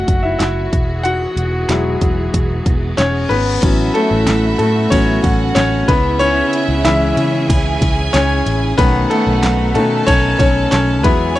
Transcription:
Already playing: grand piano F#3 A3 C#4 E4 F#4 E5 F#5, string section A3 C#4 F#4
0.08 picked electric bass F#1, kick, closed hi-hat
0.23 grand piano E4 E5
0.39 picked electric bass F#1, grand piano E4 E5, snare, clap, closed hi-hat
0.72 picked electric bass E1, string section E3 B3 G#4, kick, closed hi-hat
1.03 grand piano F#4 F#5, closed hi-hat
1.36 picked electric bass E1, closed hi-hat
1.69 picked electric bass E1, grand piano F#3 G#3 E4, snare, clap, closed hi-hat
2.01 picked electric bass E1, kick, closed hi-hat
2.34 picked electric bass E1, kick, closed hi-hat, reverse cymbal
2.66 picked electric bass E1, kick, closed hi-hat
2.97 picked electric bass E1, grand piano C#4 C#5, snare, clap, closed hi-hat
3.29 picked electric bass G#1, grand piano B3 B4, closed hi-hat
3.62 picked electric bass A1, grand piano F#3 B3 C#4, string section A3 C#4 F#4, violin section E4 E5, kick, crash, ride
3.94 grand piano A3 A4, ride
4.11 picked electric bass A1
4.27 picked electric bass A1, snare, clap, ride
4.58 picked electric bass A2, grand piano A3 A4, ride
4.90 picked electric bass A1, grand piano F#3 B3 C#4 C#5, kick, ride
5.24 picked electric bass A1, violin section F#4 F#5, kick, ride
5.55 picked electric bass A1, grand piano C#4 C#5, snare, clap, ride
5.88 picked electric bass C#2, string section C#3 E4 G#4, grand piano B3 B4, violin section E4 E5, kick, ride
6.19 grand piano C#4 C#5, ride
6.53 ride
6.69 picked electric bass C#2
6.84 picked electric bass C#2, grand piano E3 G#3 C#4 E4 E5, snare, clap, ride
7.17 picked electric bass C#3, ride
7.49 picked electric bass C#2, violin section G#4 G#5, kick, ride
7.81 picked electric bass C#2, kick, ride
8.13 picked electric bass C#2, grand piano C#4 C#5, snare, clap, ride
8.46 picked electric bass A1, ride
8.78 picked electric bass B1, grand piano D#3 A3 B3 C#4 B4, string section A3 B3 D#4, violin section F#4 F#5, kick, ride
9.10 grand piano A3 A4, ride
9.27 picked electric bass B1
9.43 picked electric bass B1, snare, clap, ride
9.74 picked electric bass B2, grand piano D#3 A3 C#4 A4, violin section A4 A5, ride
10.07 picked electric bass B1, grand piano C#4 C#5, kick, ride
10.39 picked electric bass B1, grand piano C#4 C#5, kick, ride
10.71 picked electric bass B1, grand piano C#4 C#5, snare, clap, ride
11.03 picked electric bass E2, string section E3 B3 F#4 G#4, grand piano F#3 G#3 B3 E4 B4, violin section G#4 G#5, kick, ride
11.36 grand piano C#5

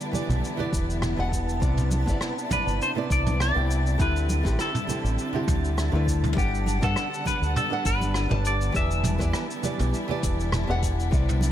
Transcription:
Already playing: string section D3 G3 B3 E4, synth texture A5
0.00 shaker
0.12 nylon-string guitar E3 B3 G4 D5, high conga, low conga, shaker
0.29 fingered electric bass B1, mid tom, shaker
0.44 shaker
0.57 nylon-string guitar E3 B3 G4 D5, low conga
0.73 fingered electric bass E1, kick, shaker
0.90 shaker
1.02 cross-stick, mid tom, shaker
1.17 fingered electric bass E1, nylon-string guitar E3 B3 G4 F#5
1.32 kick, shaker
1.49 shaker
1.60 fingered electric bass C2, nylon-string guitar C3 B3 E4 D5, string section C3 D4 E4, kick, shaker
1.77 mid tom, shaker
1.91 high conga, shaker
2.06 fingered electric bass G1, nylon-string guitar C3 B3 E4 D5, kick, shaker
2.21 cross-stick, shaker
2.38 shaker
2.49 nylon-string guitar C3 B3 E4 D5, clean electric guitar B4, kick, mid tom, high conga, low conga, shaker
2.67 fingered electric bass G1, shaker
2.82 clean electric guitar C5, shaker
2.95 nylon-string guitar C3 B3 E4 D5
3.10 fingered electric bass C2, clean electric guitar D5, kick, shaker
3.27 mid tom, high conga, shaker
3.40 clean electric guitar D5, cross-stick, shaker
3.55 fingered electric bass C2, nylon-string guitar C3 B3 E4 G5
3.71 shaker
3.86 shaker
3.98 fingered electric bass D2, nylon-string guitar D3 C4 E4 G4, string section D3 G3 C4, clean electric guitar B4, kick, mid tom, shaker
4.16 shaker
4.29 high conga, shaker
4.43 fingered electric bass A1, nylon-string guitar D3 C4 E4 G4, kick, cross-stick, shaker
4.59 clean electric guitar A4, cross-stick, shaker
4.75 mid tom, shaker
4.87 nylon-string guitar D3 C4 E4 G4, high conga, low conga, shaker
5.04 fingered electric bass A1, shaker
5.18 shaker
5.33 nylon-string guitar D3 C4 E4 G4, low conga
5.48 fingered electric bass D2, kick, mid tom, shaker
5.65 shaker
5.78 cross-stick, shaker
5.92 fingered electric bass D2, nylon-string guitar D3 C4 E4 B4
6.07 kick, shaker
6.23 mid tom, shaker
6.35 fingered electric bass G1, nylon-string guitar G3 D4 B4 F#5, string section G3 B3 F#5, clean electric guitar G4, kick, shaker
6.55 shaker
6.66 closed hi-hat, high conga, shaker
6.81 fingered electric bass G2, nylon-string guitar G3 D4 B4 F#5, clean electric guitar A4, kick, mid tom, shaker
6.96 cross-stick, shaker
7.14 shaker
7.24 nylon-string guitar G3 D4 B4 F#5, clean electric guitar B4, kick, closed hi-hat, high conga, low conga, shaker
7.42 fingered electric bass D2, shaker
7.56 clean electric guitar A4, mid tom, shaker
7.70 nylon-string guitar G3 D4 B4 F#5
7.85 fingered electric bass G1, clean electric guitar B4, kick, closed hi-hat, shaker
8.01 high conga, shaker
8.14 cross-stick, shaker
8.29 fingered electric bass G1, nylon-string guitar G3 D4 B4 A5, mid tom
8.45 clean electric guitar D5, closed hi-hat, shaker
8.61 shaker
8.72 fingered electric bass E1, nylon-string guitar E3 B3 G4 D5, string section G3 E4, clean electric guitar E5, kick, shaker
8.91 shaker
9.04 closed hi-hat, mid tom, high conga, shaker
9.18 fingered electric bass E2, nylon-string guitar E3 B3 G4 D5, kick, cross-stick, shaker
9.33 cross-stick, shaker
9.51 shaker
9.62 nylon-string guitar E3 B3 G4 D5, closed hi-hat, high conga, low conga, shaker
9.79 fingered electric bass B1, mid tom, shaker
9.94 shaker
10.08 nylon-string guitar E3 B3 G4 D5, low conga
10.23 fingered electric bass E1, kick, closed hi-hat, shaker
10.40 shaker
10.52 cross-stick, mid tom, shaker
10.67 fingered electric bass E1, nylon-string guitar E3 B3 G4 F#5
10.82 kick, closed hi-hat, shaker
11.00 shaker
11.11 fingered electric bass C2, nylon-string guitar C3 B3 E4 D5, string section C3 B3 D4, kick, shaker
11.29 mid tom, shaker
11.41 closed hi-hat, high conga, shaker

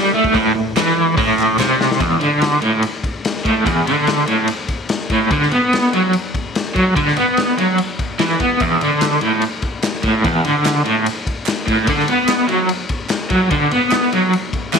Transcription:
Already playing: overdriven electric guitar G3
0.14 overdriven electric guitar A3
0.24 kick
0.33 overdriven electric guitar A2, kick, open hi-hat
0.55 overdriven electric guitar A2
0.76 overdriven electric guitar E3, snare, clap, open hi-hat
1.17 overdriven electric guitar A2, kick, open hi-hat
1.39 clap
1.59 overdriven electric guitar C3, snare, clap
1.81 snare
1.92 snare
2.00 overdriven electric guitar E2, kick, ride
2.20 overdriven electric guitar D3, ride
2.42 snare, ride
2.62 overdriven electric guitar A2, ride
2.83 ride
3.04 kick, ride
3.25 snare, ride
3.37 snare
3.45 overdriven electric guitar A2, kick, ride
3.65 overdriven electric guitar E2, kick, ride
3.86 overdriven electric guitar D3, ride
4.07 snare, ride
4.27 overdriven electric guitar A2, ride
4.48 ride
4.68 kick, ride
4.89 snare, ride
5.10 overdriven electric guitar A2, kick, ride
5.31 overdriven electric guitar D3, kick, ride
5.42 snare
5.51 overdriven electric guitar B3, ride
5.73 snare, ride
5.93 overdriven electric guitar F#3, ride
6.13 ride
6.34 kick, ride
6.55 snare, ride
6.75 overdriven electric guitar F#3, kick, ride
6.96 overdriven electric guitar D3, kick, ride
7.08 snare
7.16 overdriven electric guitar B3, ride
7.37 snare, ride
7.58 overdriven electric guitar F#3, ride
7.78 ride
7.99 kick, ride
8.19 overdriven electric guitar E3, snare, ride
8.40 overdriven electric guitar B3, kick, ride
8.60 overdriven electric guitar E2, kick, ride
8.81 overdriven electric guitar D3, ride
9.01 snare, clap, ride
9.21 overdriven electric guitar A2, ride
9.41 ride
9.62 kick, ride
9.82 snare, clap, ride
9.95 snare
10.03 overdriven electric guitar A2, kick, ride
10.24 overdriven electric guitar E2, kick, ride
10.44 overdriven electric guitar D3, ride
10.65 snare, clap, ride
10.85 overdriven electric guitar A2, ride
11.06 ride
11.27 kick, ride
11.46 snare, clap, ride
11.67 overdriven electric guitar A2, kick, ride
11.87 overdriven electric guitar D3, kick, ride
11.99 snare
12.08 overdriven electric guitar B3, ride
12.28 snare, clap, ride
12.48 overdriven electric guitar F#3, ride
12.69 ride
12.89 kick, ride
13.09 snare, clap, ride
13.30 overdriven electric guitar F#3, kick, ride
13.51 overdriven electric guitar D3, kick, ride
13.71 overdriven electric guitar B3, ride
13.91 snare, clap, ride
14.12 overdriven electric guitar F#3, ride
14.33 ride
14.53 kick, ride
14.73 overdriven electric guitar E3, snare, clap, ride

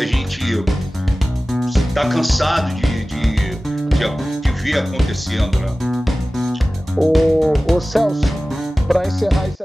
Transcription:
0.00 closed hi-hat
0.13 picked electric bass F#1, kick, closed hi-hat
0.27 closed hi-hat
0.40 picked electric bass F#2, closed hi-hat
0.54 closed hi-hat
0.67 picked electric bass F#1, kick, snare
0.81 closed hi-hat
0.94 picked electric bass F#2, closed hi-hat
1.08 kick, snare, closed hi-hat
1.21 picked electric bass B1, kick, closed hi-hat
1.36 closed hi-hat
1.49 picked electric bass B2, closed hi-hat
1.62 closed hi-hat
1.75 picked electric bass B1, kick, snare
1.89 closed hi-hat
2.03 picked electric bass B2, open hi-hat
2.16 closed hi-hat
2.29 picked electric bass F#1, kick, closed hi-hat
2.43 closed hi-hat
2.56 picked electric bass F#2, closed hi-hat
2.70 closed hi-hat
2.83 picked electric bass F#1, kick, snare
2.97 closed hi-hat
3.11 picked electric bass D2, closed hi-hat
3.24 kick, closed hi-hat
3.37 picked electric bass A1, kick, closed hi-hat
3.52 closed hi-hat
3.65 picked electric bass D3, closed hi-hat
3.78 closed hi-hat
3.91 picked electric bass D2, kick, snare
4.05 closed hi-hat
4.19 picked electric bass D3, open hi-hat
4.32 closed hi-hat
4.45 picked electric bass F#1, kick, closed hi-hat
4.59 closed hi-hat
4.72 picked electric bass F#2, closed hi-hat
4.86 closed hi-hat
4.99 picked electric bass F#1, kick, snare
5.13 closed hi-hat
5.26 picked electric bass F#2, closed hi-hat
5.40 kick, closed hi-hat
5.53 picked electric bass B1, kick, closed hi-hat
5.67 closed hi-hat
5.80 picked electric bass B2, closed hi-hat
5.93 closed hi-hat
6.07 picked electric bass B1, kick, snare
6.21 closed hi-hat
6.34 picked electric bass B2, open hi-hat
6.48 closed hi-hat
6.61 picked electric bass F#1, kick, closed hi-hat
6.74 closed hi-hat
6.87 picked electric bass F#2, closed hi-hat
7.01 closed hi-hat
7.15 picked electric bass F#1, kick, snare
7.29 closed hi-hat
7.42 picked electric bass D2, closed hi-hat
7.55 kick, snare, closed hi-hat
7.69 picked electric bass A1, kick, closed hi-hat
7.83 closed hi-hat
7.96 picked electric bass D3, closed hi-hat
8.09 closed hi-hat
8.23 picked electric bass D2, kick, snare
8.37 closed hi-hat
8.50 picked electric bass D3, open hi-hat
8.64 closed hi-hat
8.77 picked electric bass F#1, kick, closed hi-hat
8.91 closed hi-hat
9.04 picked electric bass F#2, closed hi-hat
9.18 closed hi-hat
9.31 picked electric bass F#1, kick, snare
9.45 closed hi-hat

